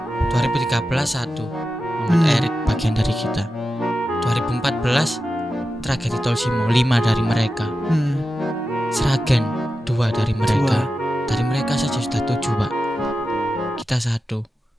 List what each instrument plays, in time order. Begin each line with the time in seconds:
0.07 accordion A#2, clarinet F4, flugelhorn A#4
0.34 accordion F3 A#3 D4
0.62 accordion F2
0.92 accordion F3 A#3 D4
1.22 accordion D#3
1.50 accordion F#3 A#3 D#4, clarinet D#4, flugelhorn F#4
1.79 accordion A#2, clarinet F#4, flugelhorn A#4
2.07 accordion F#3 A#3 D#4, clarinet F4, flugelhorn G#4
2.35 accordion D#3, clarinet D#4, flugelhorn F#4
2.64 accordion F#3 A#3 D#4, clarinet B3, flugelhorn D#4
2.80 clarinet D4, flugelhorn F4
2.93 accordion A#2, clarinet D#4, flugelhorn F#4
3.21 accordion F#3 A#3 D#4
3.50 accordion A#2
3.78 accordion F3 A#3 D4, clarinet F#4, flugelhorn A#4
4.06 accordion F2, clarinet F4, flugelhorn G#4
4.36 accordion F3 A#3 D4
4.50 clarinet D#4, flugelhorn F#4
4.62 accordion A#2, clarinet D4, flugelhorn F4
4.78 clarinet F4, flugelhorn G#4
4.91 accordion F3 A#3 D4
5.07 clarinet D#4, flugelhorn F#4
5.19 accordion F2, clarinet D4, flugelhorn F4
5.49 accordion F3 A#3 D4, clarinet A#3, flugelhorn D4
5.78 accordion F2
6.07 accordion G#3 B3 F4, clarinet F4, flugelhorn G#4
6.37 accordion F2, clarinet G#4, flugelhorn B4
6.66 accordion G#3 B3 F4, clarinet F#4, flugelhorn A#4
6.95 accordion F2, clarinet F4, flugelhorn G#4
7.23 accordion G#3 B3 F4, clarinet D4, flugelhorn F4
7.39 clarinet D#4, flugelhorn F#4
7.52 accordion F2, clarinet F4, flugelhorn G#4
7.81 accordion G#3 B3 F4
8.10 accordion D#3
8.38 accordion F#3 A#3 D#4, clarinet D#4, flugelhorn F#4
8.67 accordion A#2, clarinet F#4, flugelhorn A#4
8.95 accordion F#3 A#3 D#4, clarinet F4, flugelhorn G#4
9.10 clarinet D4, flugelhorn F4
9.23 accordion D#3, clarinet A#3, flugelhorn D#4
9.52 accordion F#3 A#3 D#4
9.81 accordion A#2
10.10 accordion F#3 A#3 D#4, clarinet F4, flugelhorn G#4
10.38 accordion F#2, clarinet F#4, flugelhorn A#4
10.69 accordion F#3 A#3 C#4, clarinet F4, flugelhorn G#4
10.98 accordion C#3, clarinet F#4, flugelhorn A#4
11.27 accordion F#3 A#3 C#4, clarinet D#4, flugelhorn F#4
11.56 accordion F#2, clarinet A#3, flugelhorn C#4
11.84 accordion F#3 A#3 C#4, clarinet B3, flugelhorn D#4
11.99 clarinet C#4, flugelhorn F4
12.12 accordion C#3, clarinet C#4, flugelhorn F4
12.41 accordion F#3 A#3 C#4, clarinet F4, flugelhorn G#4
12.69 accordion C#3, clarinet F4, flugelhorn A#4
12.97 accordion F3 G#3 C#4, clarinet F4, flugelhorn G#4
13.26 accordion G#2, clarinet F4, flugelhorn A#4
13.55 accordion F3 G#3 C#4, clarinet F4, flugelhorn G#4
13.77 clarinet B3, flugelhorn D#4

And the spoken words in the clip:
2013 satu Muhammad Hmm. Erik bagian dari kita. 2014 tragedi Tolsimo lima dari mereka. Hmm, Seragen dua dari mereka. Dua. Dari mereka saja sudah tujuh pak kita satu.